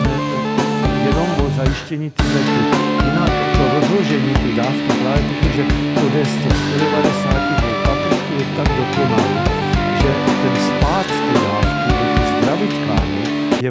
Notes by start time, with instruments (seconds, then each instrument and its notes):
0.05 distorted electric guitar D3 A3 D4, transistor combo organ A4, kick, open hi-hat
0.18 transistor combo organ C5
0.34 distorted electric guitar D3 A3
0.45 transistor combo organ A4
0.58 distorted electric guitar D3 A3, transistor combo organ A4, snare, open hi-hat
0.83 distorted electric guitar D3 A3, transistor combo organ D4 G4, kick
0.88 distorted electric guitar D4
1.12 distorted electric guitar G2 D3 G3, kick, open hi-hat
1.25 snare
1.39 distorted electric guitar G2 D3, kick
1.66 kick, crash
2.18 distorted electric guitar D3 A3, kick, crash
2.24 distorted electric guitar D4
2.46 distorted electric guitar D3 A3, transistor combo organ A4, ride
2.51 distorted electric guitar D4
2.61 distorted electric guitar D4
2.65 distorted electric guitar A3
2.72 distorted electric guitar D3 A3, transistor combo organ C5, snare, ride
2.77 distorted electric guitar D4
2.98 distorted electric guitar D3, transistor combo organ F5, kick, ride
3.02 distorted electric guitar A3 D4
3.14 distorted electric guitar D4
3.18 distorted electric guitar A3
3.27 distorted electric guitar D3 A3, transistor combo organ F#4 D5, kick, ride
3.32 distorted electric guitar D4
3.42 distorted electric guitar A3 D4
3.54 distorted electric guitar D3 A3, kick, ride
3.60 distorted electric guitar D4
3.69 distorted electric guitar A3 D4
3.82 distorted electric guitar D3 A3, snare, ride
3.86 distorted electric guitar D4
3.95 snare
4.10 ride
4.23 distorted electric guitar A3 D4
4.35 distorted electric guitar D3 A3 D4, kick, ride
4.61 distorted electric guitar D3 A3, ride
4.66 distorted electric guitar D4
4.74 distorted electric guitar D4
4.79 distorted electric guitar A3
4.88 distorted electric guitar D3 A3, snare, ride
4.92 distorted electric guitar D4
5.14 distorted electric guitar D3 A3, kick, ride
5.18 distorted electric guitar D4
5.28 distorted electric guitar A3 D4
5.40 distorted electric guitar D3 A3, kick, ride
5.44 distorted electric guitar D4
5.55 distorted electric guitar A3 D4
5.68 distorted electric guitar D3 A3 D4, kick, snare, ride
5.82 distorted electric guitar A3 D4
5.95 distorted electric guitar D3 A3, snare, ride
5.99 distorted electric guitar D4
6.24 ride
6.37 distorted electric guitar D4
6.41 distorted electric guitar A3
6.50 distorted electric guitar G2 D3 G3, kick, crash
6.77 distorted electric guitar G2 D3 G3, transistor combo organ A4, ride
6.91 distorted electric guitar G3
6.96 distorted electric guitar D3
7.04 distorted electric guitar G2 D3, transistor combo organ D5, snare, ride
7.09 distorted electric guitar G3
7.31 distorted electric guitar G2 D3 G3, kick, ride
7.36 transistor combo organ F5
7.46 distorted electric guitar G3
7.50 distorted electric guitar D3
7.58 distorted electric guitar G2 D3, kick, ride
7.62 distorted electric guitar G3, transistor combo organ D5
7.71 distorted electric guitar D3 G3
7.85 distorted electric guitar G2 D3, kick, ride
7.89 distorted electric guitar G3
7.99 distorted electric guitar G3
8.03 distorted electric guitar D3
8.11 distorted electric guitar G2 D3 G3, snare, ride
8.39 ride
8.52 distorted electric guitar G3
8.56 distorted electric guitar D3
8.65 distorted electric guitar G2 D3, transistor combo organ A4, kick, ride
8.70 distorted electric guitar G3
8.82 transistor combo organ G4
8.93 distorted electric guitar G2 D3, transistor combo organ F4, ride
8.97 distorted electric guitar G3
9.06 distorted electric guitar G3, transistor combo organ A4
9.10 distorted electric guitar D3
9.18 distorted electric guitar G2 D3, snare, ride
9.23 distorted electric guitar G3, transistor combo organ G4
9.35 transistor combo organ F4
9.45 distorted electric guitar G2, transistor combo organ A4, kick, ride
9.49 distorted electric guitar D3 G3
9.60 distorted electric guitar G3, transistor combo organ G4
9.64 distorted electric guitar D3
9.73 distorted electric guitar G2 D3, transistor combo organ F4, kick, ride
9.78 distorted electric guitar G3
9.87 distorted electric guitar D3 G3
10.00 distorted electric guitar G2 D3, transistor combo organ B3 D4, kick, snare, ride
10.05 distorted electric guitar G3
10.14 distorted electric guitar D3 G3
10.27 distorted electric guitar G2 D3 G3, snare, ride
10.55 ride
10.68 distorted electric guitar D3 G3
10.82 distorted electric guitar D3 A3 D4, kick, crash
11.08 distorted electric guitar D3 A3, transistor combo organ A4, ride
11.13 distorted electric guitar D4
11.23 distorted electric guitar A3 D4
11.35 distorted electric guitar D3 A3, transistor combo organ C5, snare, ride
11.39 distorted electric guitar D4
11.62 distorted electric guitar D3 A3, transistor combo organ F5, kick, ride
11.67 distorted electric guitar D4
11.77 distorted electric guitar D4
11.82 distorted electric guitar A3
11.89 distorted electric guitar D3 A3, transistor combo organ F#4 D5, kick, ride
11.94 distorted electric guitar D4
12.04 distorted electric guitar D4
12.08 distorted electric guitar A3
12.17 distorted electric guitar D3 A3 D4, kick, ride
12.30 distorted electric guitar D4
12.34 distorted electric guitar A3
12.42 distorted electric guitar D3, snare, ride
12.47 distorted electric guitar A3 D4
12.56 snare
12.70 ride
12.85 distorted electric guitar D4
12.90 distorted electric guitar A3
12.97 distorted electric guitar D3 A3, kick, ride
13.03 distorted electric guitar D4
13.25 distorted electric guitar D3 A3, ride
13.30 distorted electric guitar D4
13.39 distorted electric guitar A3 D4
13.51 distorted electric guitar D3 A3 D4, snare, ride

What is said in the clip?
eh, jenom o zajištění tyhle ty. Jinak to rozložení ty dávky, právě protože to jde z těch 192 paprsků, je tak dokonalý, že ten spát ty dávky do ty zdraví tkáně je